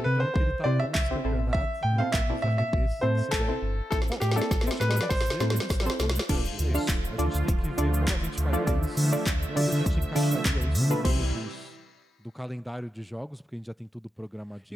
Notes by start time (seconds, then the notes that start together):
Already playing: C4 E4 G4 A4
0.04 C3 B4
0.20 C5
0.34 C2 C5, kick
0.64 C3 C4 E4 G4 C5 D5
0.80 E5
0.93 C2 E5, kick, clap
1.11 C4 E4 G4 C5
1.24 A1 C4 E4 A4 C5
1.53 E5, kick
1.83 A2 G5
1.98 C4 E4 A4 C5 F5
2.12 A1 E5, kick, clap
2.29 C4 E4 A4 D5
2.42 A2 E5
2.58 E5
2.73 A1, kick
3.01 A2 C4 E4 A4 C5
3.31 A1 A4, kick, clap
3.48 C4 E4 A4 C5
3.62 G1
3.91 A1 C4 E4 A4 C5, kick, snare, shaker
4.02 snare
4.08 shaker
4.12 snare
4.20 A2 G4, snare, shaker
4.32 snare
4.36 C4 E4 A4 D5, shaker
4.42 snare
4.51 A1, kick, snare, shaker
4.61 snare
4.67 C4 E4 A4 C5, shaker
4.71 snare
4.80 A2 B4, snare, shaker
4.91 snare
4.97 shaker
5.01 D5, snare
5.09 A1 C5, kick, snare, shaker
5.21 snare
5.26 shaker
5.30 snare
5.40 A2 C4 E4 A4 C5, snare, shaker
5.50 snare
5.56 shaker
5.60 snare
5.70 A1, kick, snare, shaker
5.80 snare
5.86 C4 E4 A4 C5, shaker
5.90 snare
6.00 C2, snare, shaker
6.10 snare
6.16 snare, shaker
6.29 D1 D3 F3 A3 D4 F4 A4 D5, kick, closed hi-hat, crash, shaker
6.45 shaker
6.59 D2, closed hi-hat, shaker
6.75 D4 F4 A4 F5, shaker
6.88 D1, kick, clap, closed hi-hat, shaker
7.05 shaker
7.18 D2 D4 F4 A4 D5, closed hi-hat, shaker
7.34 D2, shaker
7.48 D1, kick, closed hi-hat, shaker
7.64 shaker
7.78 D2 D4 F4 A4 D5, closed hi-hat, shaker
7.94 shaker
8.08 D1, kick, clap, closed hi-hat, shaker
8.24 shaker
8.38 D2, closed hi-hat, shaker
8.53 D4 F4 A4 D5, shaker
8.67 D2 D4 F4 A4 D5 E5, kick, closed hi-hat, shaker
8.83 shaker
8.97 D3, open hi-hat, shaker
9.12 D4 F4 A4 D5, shaker
9.27 D2, kick, clap, closed hi-hat, shaker
9.43 shaker
9.56 D3 D4 F4 A4 D5, open hi-hat, shaker
9.72 D3, shaker
9.86 D2, kick, closed hi-hat, shaker
10.02 shaker
10.15 D3 D4 F4 A4 D5, open hi-hat, shaker
10.32 shaker
10.45 D2, kick, clap, closed hi-hat, shaker
10.61 shaker
10.75 D3, open hi-hat, shaker
10.90 D4 F4 A4 B4, shaker
11.05 C2 C3 E3 G3 C4 E4 G4 C5, kick, crash